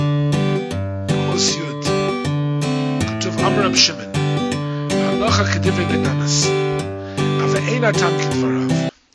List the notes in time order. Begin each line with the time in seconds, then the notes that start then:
Already playing: D3
0.32 D3 G3 B3 G4
0.56 B3 G4
0.71 G2
1.09 D3 G3 B3 G4
1.32 B3 G4
1.48 D3
1.85 D3 G3 B3 G4
2.08 B3 G4
2.25 D3
2.61 D3 A3 C4 F#4
3.00 A2
3.38 D3 A3 C4 F#4
3.61 C4 F#4
3.76 G2
4.14 D3 G3 B3 G4
4.37 B3 G4
4.52 D3
4.90 D3 G3 B3 G4
5.12 B3 G4
5.27 G2
5.65 D3 G3 B3 G4
5.89 B3 G4
6.05 D3
6.42 D3 G3 B3 G4
6.79 G2
7.17 D3 G3 B3 G4
7.56 D3
7.93 D3 G3 B3 G4
8.31 C3
8.69 E3 G3 C4 E4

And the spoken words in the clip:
בעוז י', כתוב אמר רב שמעון, הלכה כדברי בננס. אבל אין הטעם כדבריו,